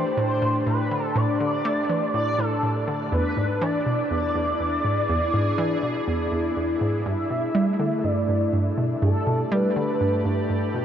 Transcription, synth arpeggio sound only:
0.17 0.41 A2 medium
0.42 0.59 A2 medium
0.67 0.83 A2 medium
0.91 1.08 D3 medium
1.16 1.26 A2 medium
1.40 1.57 D3 medium
1.65 1.82 A3 loud
1.89 2.00 E3 medium
2.14 2.37 A2 medium
2.39 2.55 A2 medium
2.63 2.80 A2 medium
2.88 3.04 D3 medium
3.12 3.22 E2 medium
3.37 3.54 G#2 medium
3.61 3.78 E3 loud
3.86 3.96 B2 medium
4.11 4.34 E2 medium
4.35 4.52 E2 medium
4.60 4.77 E2 medium
4.85 5.01 G#2 medium
5.09 5.19 E2 loud
5.34 5.51 G#2 medium
5.58 5.75 E3 loud
5.83 5.93 B2 medium
6.08 6.31 E2 medium
6.32 6.49 E2 medium
6.57 6.73 E2 medium
6.81 6.98 G#2 medium
7.06 7.16 G2 loud
7.30 7.47 B2 medium
7.55 7.72 G3 loud
7.80 7.90 D3 medium
8.04 8.27 G2 medium
8.29 8.46 G2 medium
8.53 8.70 G2 medium
8.78 8.95 B2 medium
9.02 9.12 G2 loud
9.27 9.44 B2 medium
9.52 9.68 G3 loud
9.76 9.86 D3 medium
10.01 10.24 G2 medium
10.25 10.42 G2 medium
10.50 10.67 G2 medium
10.74 10.85 B2 medium

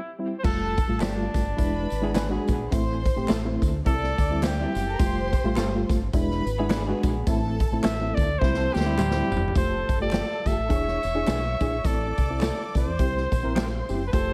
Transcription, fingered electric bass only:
0.44 0.80 F1 medium
0.89 0.98 A1 medium
1.00 1.27 G1 medium
1.35 1.53 G1 medium
1.59 1.85 E1 loud
1.91 2.37 G#1 medium
2.48 2.67 A#1 medium
2.72 3.08 A1 loud
3.17 3.27 A1 medium
3.30 3.56 A1 medium
3.62 3.81 D2 medium
3.86 4.12 C2 loud
4.19 4.64 D2 medium
4.76 4.95 F#1 medium
5.00 5.35 F1 medium
5.44 5.53 A1 medium
5.56 5.83 G1 loud
5.90 6.09 G1 medium
6.13 6.40 E1 loud
6.46 6.92 G#1 loud
7.04 7.23 A#1 medium
7.27 7.63 A1 loud
7.72 7.81 A1 medium
7.84 8.11 A1 loud
8.18 8.37 D2 medium
8.41 8.68 C2 loud
8.76 9.21 D2 loud
9.31 9.50 F#1 medium
9.56 9.82 F1 medium
9.89 10.21 G1 medium
10.46 10.55 G1 medium
10.58 10.68 A1 medium
10.70 10.96 E1 medium
11.04 11.23 E1 medium
11.28 11.54 B1 loud
11.61 11.80 A#1 medium
11.85 12.11 A1 loud
12.18 12.50 C2 medium
12.75 12.84 C2 medium
12.87 12.97 E2 medium
12.99 13.25 C2 loud
13.32 13.41 A#1 loud
13.45 13.81 A#1 medium
13.90 14.08 F#1 medium
14.14 14.33 F1 medium

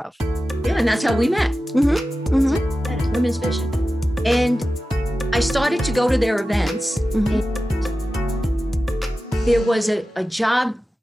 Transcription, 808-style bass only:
0.20 0.61 D2 loud
0.64 0.91 C#2 medium
1.09 1.22 D2 medium
2.26 2.53 C#2 medium
2.56 2.96 D2 loud
3.00 3.40 E2 medium
3.44 3.70 D2 medium
3.73 4.13 D2 loud
4.17 4.44 C#2 medium
4.62 4.75 D2 medium
4.91 5.31 F#1 loud
5.35 5.62 E1 medium
5.79 5.92 F#1 medium
6.97 7.23 E1 loud
7.26 7.66 F#1 loud
7.70 8.10 G#1 medium
8.14 8.41 F#1 medium
8.44 8.84 F#1 loud
8.88 9.15 E1 medium
9.32 9.59 F#1 loud

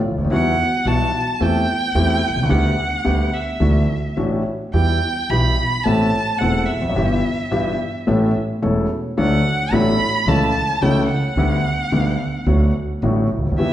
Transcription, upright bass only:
0.10 0.17 C#2 soft
0.17 0.24 D2 soft
0.24 0.29 D#2 medium
0.30 0.53 E2 medium
0.85 1.08 B1 medium
1.41 1.64 E2 medium
1.95 2.18 E2 loud
2.30 2.36 B1 soft
2.36 2.43 C2 medium
2.44 2.50 C#2 medium
2.51 2.74 D2 medium
3.06 3.29 D2 medium
3.60 3.84 D2 medium
4.17 4.41 A1 medium
4.73 4.97 E2 medium
5.30 5.53 B1 medium
5.86 6.09 A1 medium
6.41 6.65 E1 medium
6.76 6.83 E1 soft
6.83 6.89 F1 medium
6.90 6.96 F#1 medium
6.96 7.20 G1 medium
7.52 7.76 G1 medium
8.08 8.31 A1 medium
8.63 8.86 E1 medium
9.18 9.41 D2 medium
9.71 9.95 A1 loud
10.26 10.49 C#2 medium
10.81 11.04 C#2 medium
11.36 11.59 D2 medium
11.91 12.15 D2 medium
12.46 12.70 D2 medium
13.02 13.26 A1 medium
13.37 13.44 C#2 soft
13.44 13.50 D2 medium
13.51 13.58 D#2 medium
13.59 13.73 E2 medium

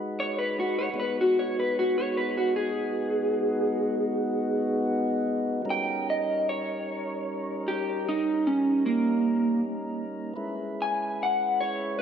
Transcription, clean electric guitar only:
0.20 0.37 C#5 loud
0.39 0.56 B4 medium
0.60 0.77 F#4 medium
0.79 0.96 C#5 loud
1.00 1.16 B4 medium
1.21 1.37 F#4 medium
1.39 1.56 C#5 medium
1.60 1.76 B4 medium
1.79 1.95 F#4 medium
1.98 2.15 C#5 medium
2.17 2.34 B4 medium
2.37 2.54 F#4 medium
2.56 4.86 G#4 loud
5.70 6.07 G5 medium
6.10 6.46 D#5 medium
6.49 7.62 C#5 medium
7.68 8.04 G4 medium
8.09 8.44 D#4 medium
8.47 8.83 C#4 medium
8.86 9.60 A#3 loud
10.82 11.18 G#5 medium
11.23 11.58 F#5 medium
11.61 11.97 C#5 loud

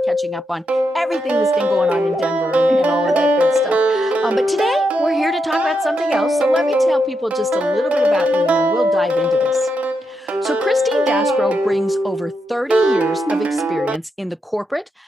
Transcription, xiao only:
0.00 0.40 C5 medium
0.69 1.30 C5 medium
1.28 1.61 D5 medium
1.60 1.91 C5 medium
1.90 2.15 G4 medium
2.14 2.21 G5 medium
2.19 2.50 E5 medium
2.50 2.84 C5 medium
2.83 2.90 D5 medium
2.91 3.08 C5 medium
2.91 2.96 D5 medium
3.07 3.16 D5 loud
3.15 3.22 E5 medium
3.20 3.39 D5 loud
3.38 3.52 C5 medium
3.52 3.67 C5 medium
3.67 3.97 A4 medium
3.95 4.13 G4 medium
4.11 4.28 A4 medium
4.27 4.61 G4 medium
4.60 4.89 G5 medium
4.93 5.21 E5 medium
5.20 5.38 G5 medium
5.36 5.54 E5 medium
5.52 5.85 G5 medium
5.83 5.97 E5 medium
5.99 6.17 E5 medium
6.16 6.48 D5 medium
6.46 6.64 C5 medium
6.62 6.77 D5 medium
6.75 7.02 C5 medium
7.34 7.59 C5 medium
7.62 7.75 D5 medium
7.74 7.90 C5 medium
7.88 8.19 D5 medium
8.18 8.47 C5 medium
8.46 8.76 E5 loud
8.76 9.07 D5 medium
9.06 9.98 C5 medium
10.31 10.44 G4 medium
10.47 10.64 A4 medium
10.62 10.96 C5 medium
10.94 11.07 D5 medium
11.08 11.24 D5 medium
11.22 11.54 C5 medium
11.52 12.39 G4 medium
12.69 12.84 A4 loud
12.83 12.98 G4 loud
12.96 13.28 E4 medium
13.27 13.41 D4 medium
13.42 13.60 D4 medium
13.59 13.80 E4 medium
13.78 13.87 C5 medium
13.86 13.96 A4 loud

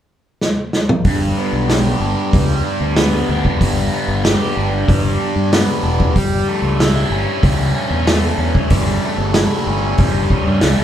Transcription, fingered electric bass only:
1.05 1.31 G1 medium
1.53 1.93 B1 medium
2.00 2.14 G1 medium
2.34 2.60 C#2 medium
2.81 3.20 D2 medium
3.29 3.42 D2 loud
3.61 3.87 G1 loud
4.08 4.35 G1 loud
4.57 4.83 G1 medium
4.88 5.15 G1 medium
5.36 5.62 G2 medium
5.83 6.10 E1 medium
6.16 6.42 G1 medium
6.62 7.02 C#2 medium
7.10 7.24 G1 medium
7.43 7.70 C#2 medium
7.91 8.31 E2 medium
8.38 8.52 E2 medium
8.71 8.97 G1 loud
9.18 9.45 G1 medium
9.67 9.93 G1 medium
9.99 10.25 G1 medium
10.47 10.60 G2 medium
10.63 10.77 C#2 medium
10.79 10.84 B1 medium

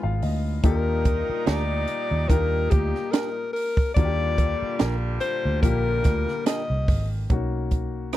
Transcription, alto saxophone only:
0.65 1.43 A#4 medium
1.47 2.30 D5 medium
2.29 2.72 A#4 loud
2.70 3.13 G4 medium
3.11 3.52 A#4 medium
3.53 3.92 A#4 loud
3.94 4.91 D5 loud
5.21 5.60 C5 loud
5.62 6.42 A#4 loud
6.47 7.07 D#5 medium

